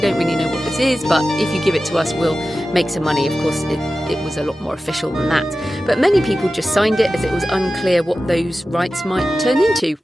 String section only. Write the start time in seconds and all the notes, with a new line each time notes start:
0.02 C4 D#4 A#4
1.03 A#3 C4 G#4
2.04 A#3 D#4 G4
2.54 A#3 D4 G#4
3.05 D#4 G4